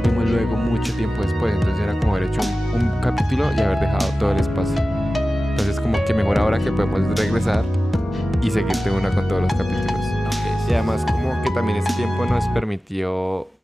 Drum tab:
SD |----o-------o---|----o-------o---|----o-------o---|----o-------o---|
FT |o-----o-o-----o-|o-----o-o-----o-|o-----ooo-----o-|o-----o-o-----o-|
BD |o-------o-o-----|o-----o-o-------|o-----o-o-o-----|o-----o-o-------|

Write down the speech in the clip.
vimos luego mucho tiempo después. Entonces era como haber hecho un, un capítulo y haber dejado todo el espacio. Entonces como que mejor ahora que podemos regresar y seguir de una con todos los capítulos. Sí. Y además como que también este tiempo nos permitió